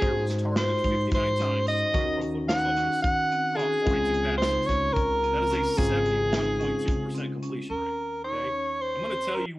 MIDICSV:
0, 0, Header, 1, 6, 480
1, 0, Start_track
1, 0, Tempo, 548948
1, 17, Time_signature, 7, 3, 24, 8
1, 8270, End_track
2, 0, Start_track
2, 0, Title_t, "Soprano saxophone"
2, 0, Program_c, 0, 64
2, 0, Note_on_c, 0, 68, 86
2, 224, Note_off_c, 0, 68, 0
2, 509, Note_on_c, 0, 72, 74
2, 949, Note_off_c, 0, 72, 0
2, 1003, Note_on_c, 0, 72, 80
2, 1437, Note_off_c, 0, 72, 0
2, 1467, Note_on_c, 0, 75, 90
2, 1909, Note_off_c, 0, 75, 0
2, 2174, Note_on_c, 0, 78, 90
2, 2621, Note_off_c, 0, 78, 0
2, 2643, Note_on_c, 0, 78, 94
2, 3115, Note_on_c, 0, 68, 82
2, 3128, Note_off_c, 0, 78, 0
2, 3820, Note_off_c, 0, 68, 0
2, 3826, Note_on_c, 0, 72, 84
2, 4078, Note_on_c, 0, 73, 86
2, 4091, Note_off_c, 0, 72, 0
2, 4314, Note_on_c, 0, 70, 83
2, 4327, Note_off_c, 0, 73, 0
2, 5049, Note_on_c, 0, 68, 78
2, 5062, Note_off_c, 0, 70, 0
2, 6252, Note_off_c, 0, 68, 0
2, 6738, Note_on_c, 0, 70, 64
2, 7184, Note_off_c, 0, 70, 0
2, 7207, Note_on_c, 0, 73, 71
2, 7705, Note_on_c, 0, 72, 71
2, 7718, Note_off_c, 0, 73, 0
2, 8174, Note_on_c, 0, 70, 72
2, 8187, Note_off_c, 0, 72, 0
2, 8270, Note_off_c, 0, 70, 0
2, 8270, End_track
3, 0, Start_track
3, 0, Title_t, "Marimba"
3, 0, Program_c, 1, 12
3, 14, Note_on_c, 1, 63, 77
3, 437, Note_off_c, 1, 63, 0
3, 500, Note_on_c, 1, 65, 73
3, 710, Note_off_c, 1, 65, 0
3, 738, Note_on_c, 1, 63, 66
3, 1160, Note_off_c, 1, 63, 0
3, 1220, Note_on_c, 1, 61, 69
3, 1429, Note_off_c, 1, 61, 0
3, 1456, Note_on_c, 1, 63, 68
3, 1667, Note_off_c, 1, 63, 0
3, 1695, Note_on_c, 1, 61, 81
3, 2118, Note_off_c, 1, 61, 0
3, 2178, Note_on_c, 1, 63, 74
3, 2388, Note_off_c, 1, 63, 0
3, 2422, Note_on_c, 1, 61, 67
3, 2842, Note_off_c, 1, 61, 0
3, 2904, Note_on_c, 1, 60, 68
3, 3112, Note_off_c, 1, 60, 0
3, 3139, Note_on_c, 1, 61, 65
3, 3349, Note_off_c, 1, 61, 0
3, 3381, Note_on_c, 1, 61, 89
3, 3801, Note_off_c, 1, 61, 0
3, 3868, Note_on_c, 1, 63, 74
3, 4073, Note_off_c, 1, 63, 0
3, 4099, Note_on_c, 1, 61, 68
3, 4520, Note_off_c, 1, 61, 0
3, 4579, Note_on_c, 1, 60, 72
3, 4788, Note_off_c, 1, 60, 0
3, 4814, Note_on_c, 1, 61, 68
3, 5026, Note_off_c, 1, 61, 0
3, 5049, Note_on_c, 1, 61, 88
3, 5474, Note_off_c, 1, 61, 0
3, 5531, Note_on_c, 1, 63, 78
3, 5744, Note_off_c, 1, 63, 0
3, 5767, Note_on_c, 1, 61, 67
3, 6193, Note_off_c, 1, 61, 0
3, 6249, Note_on_c, 1, 60, 70
3, 6463, Note_off_c, 1, 60, 0
3, 6493, Note_on_c, 1, 61, 62
3, 6706, Note_off_c, 1, 61, 0
3, 6732, Note_on_c, 1, 61, 65
3, 7157, Note_off_c, 1, 61, 0
3, 7213, Note_on_c, 1, 63, 58
3, 7426, Note_off_c, 1, 63, 0
3, 7453, Note_on_c, 1, 61, 49
3, 7877, Note_off_c, 1, 61, 0
3, 7929, Note_on_c, 1, 60, 56
3, 8144, Note_off_c, 1, 60, 0
3, 8174, Note_on_c, 1, 61, 53
3, 8270, Note_off_c, 1, 61, 0
3, 8270, End_track
4, 0, Start_track
4, 0, Title_t, "Tine electric piano"
4, 0, Program_c, 2, 4
4, 11, Note_on_c, 2, 63, 55
4, 12, Note_on_c, 2, 56, 58
4, 12, Note_on_c, 2, 66, 48
4, 17, Note_on_c, 2, 72, 61
4, 1660, Note_off_c, 2, 63, 0
4, 1660, Note_off_c, 2, 66, 0
4, 1661, Note_off_c, 2, 56, 0
4, 1663, Note_off_c, 2, 72, 0
4, 1694, Note_on_c, 2, 51, 59
4, 1695, Note_on_c, 2, 61, 53
4, 1697, Note_on_c, 2, 66, 65
4, 1698, Note_on_c, 2, 63, 53
4, 3341, Note_off_c, 2, 51, 0
4, 3342, Note_off_c, 2, 61, 0
4, 3343, Note_off_c, 2, 63, 0
4, 3343, Note_off_c, 2, 66, 0
4, 3369, Note_on_c, 2, 56, 53
4, 3371, Note_on_c, 2, 49, 62
4, 3372, Note_on_c, 2, 60, 54
4, 3374, Note_on_c, 2, 65, 66
4, 5018, Note_off_c, 2, 56, 0
4, 5019, Note_off_c, 2, 49, 0
4, 5020, Note_off_c, 2, 60, 0
4, 5021, Note_off_c, 2, 65, 0
4, 5047, Note_on_c, 2, 49, 57
4, 5049, Note_on_c, 2, 56, 56
4, 5051, Note_on_c, 2, 60, 56
4, 5056, Note_on_c, 2, 65, 67
4, 6698, Note_off_c, 2, 49, 0
4, 6699, Note_off_c, 2, 56, 0
4, 6700, Note_off_c, 2, 60, 0
4, 6702, Note_off_c, 2, 65, 0
4, 8270, End_track
5, 0, Start_track
5, 0, Title_t, "Upright bass"
5, 0, Program_c, 3, 32
5, 20, Note_on_c, 3, 44, 93
5, 624, Note_off_c, 3, 44, 0
5, 739, Note_on_c, 3, 44, 78
5, 940, Note_off_c, 3, 44, 0
5, 977, Note_on_c, 3, 44, 80
5, 1583, Note_off_c, 3, 44, 0
5, 1701, Note_on_c, 3, 39, 90
5, 2507, Note_off_c, 3, 39, 0
5, 2661, Note_on_c, 3, 51, 84
5, 3265, Note_off_c, 3, 51, 0
5, 3380, Note_on_c, 3, 37, 102
5, 3984, Note_off_c, 3, 37, 0
5, 4100, Note_on_c, 3, 37, 84
5, 4300, Note_off_c, 3, 37, 0
5, 4343, Note_on_c, 3, 37, 83
5, 4945, Note_off_c, 3, 37, 0
5, 5059, Note_on_c, 3, 32, 86
5, 5865, Note_off_c, 3, 32, 0
5, 6015, Note_on_c, 3, 49, 75
5, 6622, Note_off_c, 3, 49, 0
5, 6735, Note_on_c, 3, 39, 55
5, 8270, Note_off_c, 3, 39, 0
5, 8270, End_track
6, 0, Start_track
6, 0, Title_t, "Drums"
6, 19, Note_on_c, 9, 36, 92
6, 19, Note_on_c, 9, 42, 68
6, 107, Note_off_c, 9, 36, 0
6, 107, Note_off_c, 9, 42, 0
6, 259, Note_on_c, 9, 38, 31
6, 259, Note_on_c, 9, 42, 52
6, 346, Note_off_c, 9, 38, 0
6, 346, Note_off_c, 9, 42, 0
6, 491, Note_on_c, 9, 38, 103
6, 491, Note_on_c, 9, 42, 75
6, 578, Note_off_c, 9, 38, 0
6, 578, Note_off_c, 9, 42, 0
6, 737, Note_on_c, 9, 36, 65
6, 738, Note_on_c, 9, 42, 54
6, 825, Note_off_c, 9, 36, 0
6, 825, Note_off_c, 9, 42, 0
6, 974, Note_on_c, 9, 38, 32
6, 974, Note_on_c, 9, 42, 71
6, 978, Note_on_c, 9, 36, 99
6, 1062, Note_off_c, 9, 38, 0
6, 1062, Note_off_c, 9, 42, 0
6, 1065, Note_off_c, 9, 36, 0
6, 1221, Note_on_c, 9, 38, 32
6, 1221, Note_on_c, 9, 42, 56
6, 1308, Note_off_c, 9, 38, 0
6, 1308, Note_off_c, 9, 42, 0
6, 1461, Note_on_c, 9, 42, 61
6, 1549, Note_off_c, 9, 42, 0
6, 1699, Note_on_c, 9, 42, 76
6, 1700, Note_on_c, 9, 36, 104
6, 1787, Note_off_c, 9, 42, 0
6, 1788, Note_off_c, 9, 36, 0
6, 1937, Note_on_c, 9, 42, 58
6, 2024, Note_off_c, 9, 42, 0
6, 2180, Note_on_c, 9, 38, 103
6, 2180, Note_on_c, 9, 42, 82
6, 2268, Note_off_c, 9, 38, 0
6, 2268, Note_off_c, 9, 42, 0
6, 2419, Note_on_c, 9, 38, 30
6, 2419, Note_on_c, 9, 42, 58
6, 2506, Note_off_c, 9, 38, 0
6, 2506, Note_off_c, 9, 42, 0
6, 2657, Note_on_c, 9, 42, 73
6, 2659, Note_on_c, 9, 36, 99
6, 2745, Note_off_c, 9, 42, 0
6, 2747, Note_off_c, 9, 36, 0
6, 2903, Note_on_c, 9, 42, 54
6, 2991, Note_off_c, 9, 42, 0
6, 3141, Note_on_c, 9, 42, 59
6, 3229, Note_off_c, 9, 42, 0
6, 3381, Note_on_c, 9, 36, 100
6, 3382, Note_on_c, 9, 42, 71
6, 3468, Note_off_c, 9, 36, 0
6, 3470, Note_off_c, 9, 42, 0
6, 3622, Note_on_c, 9, 42, 56
6, 3709, Note_off_c, 9, 42, 0
6, 3865, Note_on_c, 9, 38, 102
6, 3865, Note_on_c, 9, 42, 76
6, 3952, Note_off_c, 9, 38, 0
6, 3952, Note_off_c, 9, 42, 0
6, 4100, Note_on_c, 9, 36, 64
6, 4104, Note_on_c, 9, 38, 30
6, 4104, Note_on_c, 9, 42, 55
6, 4188, Note_off_c, 9, 36, 0
6, 4192, Note_off_c, 9, 38, 0
6, 4192, Note_off_c, 9, 42, 0
6, 4340, Note_on_c, 9, 36, 93
6, 4345, Note_on_c, 9, 42, 69
6, 4428, Note_off_c, 9, 36, 0
6, 4432, Note_off_c, 9, 42, 0
6, 4581, Note_on_c, 9, 42, 53
6, 4668, Note_off_c, 9, 42, 0
6, 4819, Note_on_c, 9, 38, 33
6, 4819, Note_on_c, 9, 42, 54
6, 4907, Note_off_c, 9, 38, 0
6, 4907, Note_off_c, 9, 42, 0
6, 5057, Note_on_c, 9, 36, 105
6, 5058, Note_on_c, 9, 42, 76
6, 5145, Note_off_c, 9, 36, 0
6, 5146, Note_off_c, 9, 42, 0
6, 5297, Note_on_c, 9, 42, 59
6, 5384, Note_off_c, 9, 42, 0
6, 5534, Note_on_c, 9, 38, 103
6, 5534, Note_on_c, 9, 42, 81
6, 5621, Note_off_c, 9, 38, 0
6, 5621, Note_off_c, 9, 42, 0
6, 5777, Note_on_c, 9, 42, 57
6, 5865, Note_off_c, 9, 42, 0
6, 6012, Note_on_c, 9, 42, 77
6, 6016, Note_on_c, 9, 36, 97
6, 6100, Note_off_c, 9, 42, 0
6, 6103, Note_off_c, 9, 36, 0
6, 6255, Note_on_c, 9, 42, 59
6, 6343, Note_off_c, 9, 42, 0
6, 6493, Note_on_c, 9, 42, 61
6, 6581, Note_off_c, 9, 42, 0
6, 8270, End_track
0, 0, End_of_file